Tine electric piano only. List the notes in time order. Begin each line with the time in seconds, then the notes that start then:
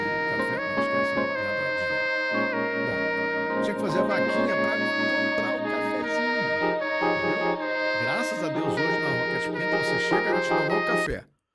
0.37 A#2 G#3 C#4 C5
0.76 A#2 G#3 C#4 C#5
1.15 A#2 G#3 C#4 C5
2.31 A#2 G#3 C#4 C#5
3.49 A#2 G#3 C#4 C5
3.88 A#2 G#3 C#4 C5
4.25 A#2 G#3 C#4 C#5
6.61 F3 D#4 G4 G#4
7.01 F3 D#4 G4 G#4
7.39 F3 D#4 G4 G#4
8.55 F3 D#4 G4 G#4
9.72 F3 D#4 G4 G#4
10.11 F3 D#4 G4 G#4
10.50 F3 D#4 G4 G#4